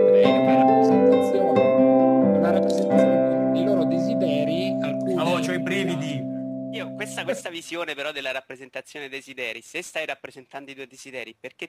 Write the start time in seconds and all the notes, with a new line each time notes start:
Already playing: G2 G3 A4 B4
0.24 C3 C5
0.47 C4
0.68 A4
0.88 G2 B4
1.12 C5
1.33 G4
1.55 C3 C5
1.78 C4
1.99 E4
2.21 G2
2.45 E4
2.90 C3 G3
2.94 C4 E4
2.98 C5